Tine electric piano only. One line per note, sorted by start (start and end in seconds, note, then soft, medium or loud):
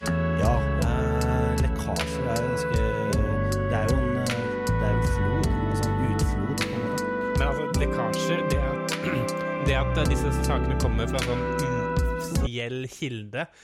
0.00 0.76 E3 medium
0.00 0.77 A3 medium
0.00 0.78 C#4 medium
0.00 0.80 E4 medium
0.00 0.81 F#4 medium
0.78 3.07 E3 medium
0.78 3.08 A3 medium
0.83 3.11 D3 medium
0.83 3.09 C#4 medium
0.88 3.12 A4 medium
3.08 5.37 G3 medium
3.08 5.39 A3 medium
3.13 5.40 B3 medium
3.13 5.41 D4 medium
3.18 3.22 E4 medium
3.25 5.46 F#4 medium
5.40 7.69 G3 medium
5.40 7.70 A3 medium
5.45 7.71 B3 medium
5.45 7.72 D4 medium
5.50 5.53 D#4 medium
5.57 7.77 E4 medium
7.70 9.99 E3 medium
7.70 10.01 G3 medium
7.75 10.02 C4 medium
7.75 10.03 D4 medium
7.81 10.04 G4 medium
10.00 12.29 E3 medium
10.00 12.31 B3 medium
10.05 12.32 C4 medium
10.05 12.33 D4 medium
10.10 12.34 F#4 medium
12.31 12.47 E3 medium
12.31 12.47 A3 medium
12.36 12.47 B3 medium
12.36 12.47 C#4 medium
12.41 12.47 G#4 medium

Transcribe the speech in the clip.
Ja, eh, lekkasjer er jo ganske Det er jo en, eh, det er jo en flod, altså en utflod, på en måte. Men altså, lekkasjer, det at, det at disse sakene kommer fra en sånn uoffisiell kilde,